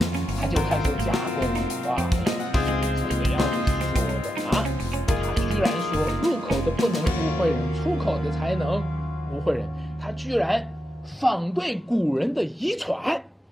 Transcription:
Already playing: D#3 F#3 A#3 C#4 F4 F#4 A#4 F5
0.00 F2, snare
0.14 C#4, snare, closed hi-hat
0.28 G1, muted clean electric guitar stroke, open hi-hat
0.42 C#4, closed hi-hat
0.55 G#1 C3 G#3 C4 F4 F#4 A#4 F5, kick, closed hi-hat
0.71 muted clean electric guitar stroke, closed hi-hat
0.84 C4, kick, closed hi-hat
0.99 G#1 A#3, closed hi-hat
1.12 C4 F4 F#4 A#4, muted clean electric guitar stroke, snare
1.27 closed hi-hat
1.41 F1 C4, closed hi-hat
1.55 D#4, snare, closed hi-hat
1.70 closed hi-hat
1.83 closed hi-hat
1.97 F2 C4 C5, closed hi-hat
2.12 kick, snare, closed hi-hat
2.25 G#3 D#5, snare
2.40 F#5, closed hi-hat
2.54 C#2 C#3 F3 C4 D#4 F4 G#4, muted clean electric guitar stroke, kick, open hi-hat
2.68 G#3, closed hi-hat
2.83 G#3, closed hi-hat
2.97 closed hi-hat
3.10 C#2 A#3, closed hi-hat
3.25 muted clean electric guitar stroke, kick, closed hi-hat
3.38 C4 D#4 F4 G#4, snare
3.53 A#3, closed hi-hat
3.67 C#2, muted clean electric guitar stroke, kick, snare, closed hi-hat
3.81 C4, snare, closed hi-hat
3.96 C2 C4, kick, closed hi-hat
4.09 muted clean electric guitar stroke, closed hi-hat
4.24 closed hi-hat
4.37 D#4, snare, closed hi-hat
4.52 C#2, snare
4.65 C#4, closed hi-hat
4.80 F1, muted clean electric guitar stroke, open hi-hat
4.93 C#4, closed hi-hat
5.08 F#1 D#3 F#3 A#3 D#4 F4 G#4, kick, closed hi-hat
5.22 muted clean electric guitar stroke, closed hi-hat
5.36 F#1 A#3, kick, closed hi-hat
5.51 G#3, closed hi-hat
5.64 A#3 D#4 F4 G#4, muted clean electric guitar stroke, snare
5.79 closed hi-hat
5.93 F#1 A#3, open hi-hat
6.07 D#4, snare, closed hi-hat
6.23 snare
6.50 F1 C#4, snare
6.79 A#3, snare
6.94 snare
7.03 D#2 D#3 F#3 A#3 C#4 F4 F5, kick, crash
7.08 F#4

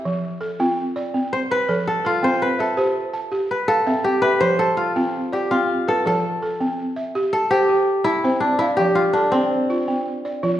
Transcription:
Already playing: E4 G4 A4 E5
0.05 F3
0.41 A4
0.60 C4 F4
0.96 D5
1.14 C4
1.33 C5
1.51 B4
1.69 F3 A4
1.87 A4
2.05 F4 A4
2.23 C4 C5
2.42 B4
2.59 A4 E5
2.77 G4 C5
3.13 A5
3.32 G4
3.51 B4
3.68 A4 F5
3.87 C4 E5
4.04 G4
4.22 B4 E5
4.41 F3 C5
4.59 A4
4.77 F4
4.96 C4 F4
5.32 G4 D5
5.51 C4 F4
5.88 A4 B4
6.05 F3 A4
6.42 A4
6.61 C4
6.96 E5
7.15 G4
7.33 A4
7.51 G4 C5
7.69 G4
8.04 E4 A5
8.24 C4 C5
8.40 D4
8.59 E4 F5
8.77 F3 G4
8.95 F4
9.13 D4 A4
9.32 C4
9.70 F4
9.88 C4
10.25 D5
10.43 F3 F4

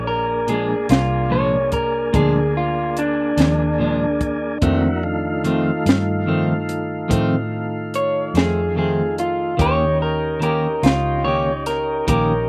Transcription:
Already playing: A#1 A#3 D4 G#4
0.07 A#4
0.47 A#2 F3 G#3 D4 G#4, closed hi-hat
0.89 C2 F4, snare, closed hi-hat
1.30 A#2 F3 G#3 D4 C#5
1.72 A#4, kick, closed hi-hat
2.13 D2 A#2 F3 G#3 D4 G#4, kick, closed hi-hat
2.57 F4
2.97 D4, closed hi-hat
3.37 D#2 F3 G#3 D4, snare, closed hi-hat
3.79 A#2 F3 G#3 D4
4.21 kick, closed hi-hat
4.62 F2 D#3 A3 A#3 C4 E4 F#4, kick, closed hi-hat
5.03 D#3 A3 F4
5.44 F2 D#3 A3 C4, closed hi-hat
5.86 G2, snare, closed hi-hat
6.26 F2 D#3 A3 C4
6.69 closed hi-hat
7.08 F2 A2 D#3 A3 C4, kick, closed hi-hat
7.94 C#5, closed hi-hat
8.34 F2 D#3 A3 C4 G#4, snare, closed hi-hat
8.75 F2 D#3 A3 C4 G#4
9.18 F4, closed hi-hat
9.57 D#2 D#3 A#3 C#4 D#4 G4, kick, closed hi-hat
9.62 C#5
10.02 A#4
10.40 D#3 A#3 C#4 G4 A#4, closed hi-hat
10.83 C#2 F4, snare, closed hi-hat
11.24 D#3 A#3 C#4 G4 C#5
11.66 A#4, snare, closed hi-hat
12.07 A#1 D#3 A#3 C#4 G4 A#4, kick, closed hi-hat

